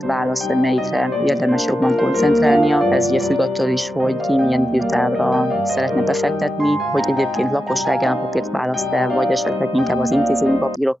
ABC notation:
X:1
M:3/4
L:1/8
Q:1/4=168
K:Cm
V:1 name="Grand piano"
c2 g2 e c | d2 c2 B c | B2 f f d2 | d2 c2 [ce] [df] |
[K:Eb] [eg]2 [df] [Bd] [Be] [eg] | [df] [ce] [GB]2 [eg]2 | [ac'] [fa] [gb] [eg] [ea]2 | [gb] [fa] [ce]2 z2 |
[K:Cm] [eg]2 [df]2 [ce]2 | [eg]2 [df]2 [ce]2 |]
V:2 name="Grand piano" clef=bass
C,,2 [G,E]2 [C,G,E]2 | B,,,2 [B,D]2 [F,B,D]2 | [E,,G,B,E]2 [F,,F,A,D]2 [G,,F,G,=B,]2 | C,,2 [G,C]2 [E,G,C]2 |
[K:Eb] E,,2 [G,B,]2 [E,G,B,]2 | G,,2 [G,E]2 [E,G,E]2 | A,,2 [CE]2 [A,CE]2 | C,,2 [CE]2 [A,CE]2 |
[K:Cm] C,,2 [CE]2 [G,CE]2 | E,,2 [CE]2 [G,CE]2 |]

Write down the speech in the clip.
választ, melyikre érdemes jobban koncentrálnia. Ez ugye függ attól is, hogy ki milyen időtávra szeretne befektetni, hogy egyébként lakosság állampapírt választ-e, vagy esetleg inkább az intézményi papírok